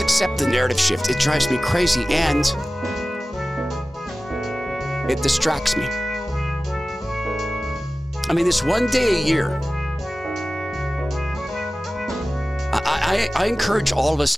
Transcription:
Already playing: grand piano A3 D4 G#4 B4, tenor saxophone A3, muted trumpet C#5
0.11 upright bass E2
0.24 upright bass C#2
0.36 upright bass F#2, tenor saxophone F#3, muted trumpet A4, open hi-hat
0.72 tenor saxophone D3, muted trumpet F#4, closed hi-hat
0.97 tenor saxophone G#3, muted trumpet B4, snare, open hi-hat
1.10 upright bass C#2, open hi-hat
1.34 grand piano D4 F4 G#4 B4
1.47 upright bass C2, closed hi-hat
1.71 open hi-hat
1.83 upright bass G#1, open hi-hat
2.08 grand piano D4 F4 G#4 B4
2.20 upright bass C#2, tenor saxophone F3, muted trumpet G#4, closed hi-hat
2.45 tenor saxophone A3, muted trumpet C#5, open hi-hat
2.52 tenor saxophone F#3, muted trumpet A#4
2.57 upright bass F#2, tenor saxophone G#3, open hi-hat
2.61 muted trumpet B4
2.82 grand piano B3 E4 G#4 C#5, snare
2.95 upright bass E2, closed hi-hat
3.20 open hi-hat
3.32 upright bass C#2, tenor saxophone F#3, muted trumpet A4, open hi-hat
3.57 grand piano B3 E4 A4 C#5
3.70 tenor saxophone E3, muted trumpet G#4, closed hi-hat
3.93 tenor saxophone E3, muted trumpet G#4, muted upright bass stroke, open hi-hat
4.06 upright bass A1, tenor saxophone C#3, muted trumpet F#4, snare, open hi-hat
4.30 grand piano B3 E4 A4 C#5, kick
4.43 closed hi-hat
4.66 upright bass F1
4.79 upright bass C#2, open hi-hat
5.03 grand piano B3 E4 A4 C#5
5.17 tenor saxophone E3, muted trumpet G#4, closed hi-hat
5.40 tenor saxophone A3, muted trumpet C#5, muted upright bass stroke, open hi-hat
5.53 upright bass A1, tenor saxophone G#3, muted trumpet B4, open hi-hat
5.91 closed hi-hat
6.14 open hi-hat
6.27 upright bass C#2, tenor saxophone E3, muted trumpet G#4, open hi-hat
6.64 tenor saxophone F#3, muted trumpet A4, closed hi-hat
6.77 upright bass F#2
6.88 upright bass G2, open hi-hat
7.01 upright bass A1, tenor saxophone A3, muted trumpet C#5, open hi-hat
7.25 grand piano A3 D#4 G#4 B4
7.39 closed hi-hat
7.62 upright bass C#2, open hi-hat
7.76 upright bass C#2, open hi-hat
8.13 tenor saxophone E3, muted trumpet G#4, closed hi-hat
8.27 upright bass F#2
8.37 upright bass E2, tenor saxophone A3, muted trumpet C#5, open hi-hat
8.50 upright bass A1, tenor saxophone G#3, muted trumpet B4, open hi-hat
8.88 closed hi-hat
9.11 grand piano A3 D#4 G#4 B4, open hi-hat
9.24 upright bass C#2, tenor saxophone F#3, muted trumpet A4, open hi-hat
9.48 tenor saxophone F#3, muted trumpet A4
9.61 tenor saxophone E3, closed hi-hat
9.66 muted trumpet G#4
9.98 upright bass F#2, tenor saxophone C#3, muted trumpet F#4, open hi-hat
10.24 grand piano D#3 G#4 C#5 E5
10.36 closed hi-hat
10.73 upright bass C#2, open hi-hat
10.98 grand piano C#4 F#4 B4 D#5
11.10 tenor saxophone E3, muted trumpet G#4, closed hi-hat
11.34 upright bass F2, tenor saxophone A3, muted trumpet C#5, open hi-hat
11.46 upright bass F#2, tenor saxophone G#3, muted trumpet B4, open hi-hat
11.72 tenor saxophone E3, muted trumpet G#4
11.84 tenor saxophone G#3, muted trumpet B4, closed hi-hat
11.95 upright bass G#2
12.08 upright bass E2, tenor saxophone E3, grand piano B3 E4 A4 C#5, muted trumpet G#4, snare, open hi-hat
12.20 upright bass C#2, tenor saxophone C#3, muted trumpet F#4, open hi-hat
12.59 closed hi-hat
12.82 muted upright bass stroke, open hi-hat
12.95 upright bass A1, open hi-hat
13.32 closed hi-hat
13.56 grand piano A3 D#4 G#4 B4
13.69 upright bass C#2, open hi-hat
14.05 closed hi-hat

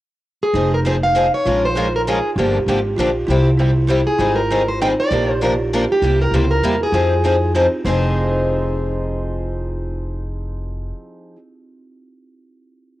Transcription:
0.43 steel-string acoustic guitar G#4
0.53 upright bass F1, steel-string acoustic guitar F3 C4 D#4 G#4, kalimba D#4
0.74 steel-string acoustic guitar A#4
0.85 steel-string acoustic guitar F3 C4 D#4 G#4 C5
1.03 steel-string acoustic guitar F5
1.15 steel-string acoustic guitar F3 C4 D#4 G#4
1.34 steel-string acoustic guitar C#5
1.46 upright bass A#1, steel-string acoustic guitar F3 G#3 C#4 F4 A#4, kalimba F4
1.65 steel-string acoustic guitar C5
1.77 steel-string acoustic guitar F3 G#3 C#4 F4 A#4
1.96 steel-string acoustic guitar A#4
2.08 steel-string acoustic guitar F3 G#3 C#4 F4 G#4 A#4
2.36 upright bass G1, steel-string acoustic guitar D3 F3 A#3 D4 G4, kalimba G4
2.66 upright bass G#1, steel-string acoustic guitar D3 F3 A#3 D4 G4
2.96 upright bass A#1, steel-string acoustic guitar D3 F3 A#3 D4 G4, kalimba F4
3.27 upright bass C2, steel-string acoustic guitar C3 G3 C4, kalimba E4
3.31 steel-string acoustic guitar E4 G4
3.58 steel-string acoustic guitar C3 G3 C4 E4 G4, kalimba E4
3.90 steel-string acoustic guitar C3 G3 C4 E4 G4
4.07 steel-string acoustic guitar G#4
4.19 upright bass G#1, steel-string acoustic guitar D#3 G3 C4 D#4 G#4, kalimba F4
4.36 steel-string acoustic guitar A#4
4.52 steel-string acoustic guitar D#3 G3 C4 D#4 G#4
4.68 steel-string acoustic guitar C5
4.82 steel-string acoustic guitar D#3 G3 C4 D#4 G#4 G5, kalimba D#4
5.00 steel-string acoustic guitar D5
5.11 upright bass A#1, steel-string acoustic guitar C3 F3 A#3 D4 A#4, kalimba G4
5.41 steel-string acoustic guitar C3 F3 A#3 D4 A#4, kalimba F4
5.73 steel-string acoustic guitar C3 F3 A#3 D4 A#4
5.92 steel-string acoustic guitar G4
6.02 upright bass C2, steel-string acoustic guitar C3 G3 A#3 E4 G4, kalimba E4
6.21 steel-string acoustic guitar A#4
6.31 upright bass C#2, steel-string acoustic guitar C3 G3 A#3 E4 G4
6.35 steel-string acoustic guitar C5
6.51 steel-string acoustic guitar A#4
6.62 upright bass E2, steel-string acoustic guitar C3 G3 A#3 E4 G4
6.83 steel-string acoustic guitar G#4
6.92 upright bass F2, steel-string acoustic guitar F3 C4 D#4 G#4, kalimba F4
7.24 steel-string acoustic guitar F3 C4 D#4 G#4, kalimba D#4
7.54 steel-string acoustic guitar F3 C4 D#4 G#4, kalimba C4
7.85 upright bass F1, steel-string acoustic guitar F3 C4 D#4 G#4 C5, kalimba C4

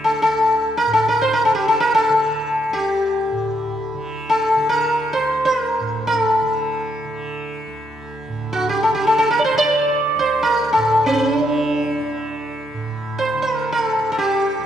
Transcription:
Already playing: tanpura D2 A2 D3
0.04 sitar A4
0.22 tanpura D2, sitar A4
0.77 sitar A#4
0.86 tanpura A2
0.93 sitar A4
1.08 sitar A#4
1.22 sitar C5
1.33 sitar A#4
1.45 tanpura D3, sitar A4
1.55 sitar G4
1.68 sitar A4
1.80 sitar A#4
1.95 sitar A4
2.10 tanpura D3
2.69 tanpura D2, sitar G4
3.32 tanpura A2
3.94 tanpura D3
4.30 sitar A4
4.57 tanpura D3
4.69 sitar A#4
5.13 sitar C5
5.17 tanpura D2
5.45 sitar B4
5.60 sitar A#4
5.80 tanpura A2
6.07 sitar A#4
6.18 sitar A4
6.42 tanpura D3
7.04 tanpura D3
7.67 tanpura D2
8.28 tanpura A2
8.53 sitar F#4
8.69 sitar G4
8.83 sitar A4
8.90 tanpura D3
8.95 sitar G4
9.07 sitar A4
9.18 sitar A4
9.31 sitar A#4
9.39 sitar D5
9.44 sitar C5
9.54 tanpura D3, sitar D5
10.15 tanpura D2
10.19 sitar C5
10.43 sitar A#4
10.73 tanpura A2, sitar A4
11.06 sitar C4
11.26 sitar C#4
11.37 tanpura D3, sitar D4
12.01 tanpura D3
12.73 tanpura A2
13.19 sitar C5
13.34 tanpura D3
13.42 sitar A#4
13.72 sitar A4
13.97 tanpura D3
14.12 sitar A4
14.18 sitar G4
14.59 tanpura D2

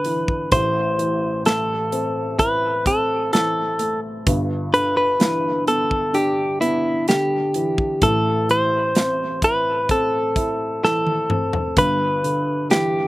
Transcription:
Already playing: upright piano G1 G2 D3 B3 D4, clean electric guitar B4
0.05 upright piano E3, closed hi-hat
0.28 kick
0.52 upright piano A1 A2, clean electric guitar C5, kick, closed hi-hat
0.99 upright piano E3, closed hi-hat
1.45 upright piano A3, clean electric guitar A4, snare, closed hi-hat
1.92 upright piano C4, closed hi-hat
2.39 upright piano E4, clean electric guitar B4, kick, closed hi-hat
2.86 upright piano C4, clean electric guitar A4, kick, closed hi-hat
3.33 upright piano E3, clean electric guitar A4, snare, closed hi-hat
3.79 upright piano A3, closed hi-hat
4.27 upright piano G1 G2, kick, closed hi-hat
4.73 upright piano D3, clean electric guitar B4, closed hi-hat
4.97 clean electric guitar B4
5.19 upright piano E3, snare, closed hi-hat
5.67 upright piano B3, clean electric guitar A4, closed hi-hat
5.91 kick
6.13 upright piano D4, clean electric guitar G4, closed hi-hat
6.61 upright piano B3, clean electric guitar E4, closed hi-hat
7.08 upright piano D3, clean electric guitar G4, snare, closed hi-hat
7.54 upright piano E3, closed hi-hat
7.78 kick
8.02 upright piano A1 A2, clean electric guitar A4, kick, closed hi-hat
8.49 upright piano E3, clean electric guitar C5, closed hi-hat
8.95 upright piano C4, snare, closed hi-hat
9.42 upright piano E4, clean electric guitar B4, kick, closed hi-hat
9.89 upright piano C4, clean electric guitar A4, kick, closed hi-hat
10.36 upright piano E4, kick, closed hi-hat
10.83 upright piano E3, clean electric guitar A4, snare
11.07 high tom
11.30 upright piano C4, mid tom
11.53 floor tom
11.77 upright piano G1 G2, clean electric guitar B4, kick, closed hi-hat
12.24 upright piano D3, closed hi-hat
12.70 upright piano E3, clean electric guitar G4, snare, closed hi-hat

